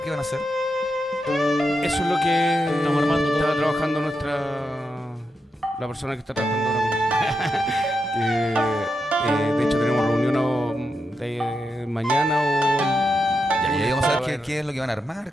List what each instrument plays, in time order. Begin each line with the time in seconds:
Already playing: guzheng G3, erhu C5
1.25 guzheng D3, erhu D5
1.59 erhu F5
1.93 erhu G5
2.66 guzheng D3, erhu D5
3.05 guzheng A3
3.40 guzheng D4
3.77 guzheng F4
4.14 guzheng A4
5.63 high woodblock
6.36 guzheng A2, pipa A4, erhu A5, low woodblock
6.92 pipa A4
7.11 pipa G4, erhu G5, high woodblock
7.83 low woodblock
8.22 erhu F5
8.55 pipa D4, high woodblock
8.60 erhu D5
8.87 pipa C4
9.11 pipa F4
9.25 guzheng D3, pipa D4, low woodblock
9.31 erhu D5
9.62 guzheng A3
9.98 guzheng D4, high woodblock
10.34 guzheng F4
10.69 low woodblock
11.40 high woodblock
12.04 erhu C6
12.10 pipa A4, erhu A5, low woodblock
12.62 pipa A4
12.79 guzheng G3, pipa G4, erhu G5, high woodblock
13.49 pipa A4, low woodblock
13.55 erhu A5
14.03 pipa F4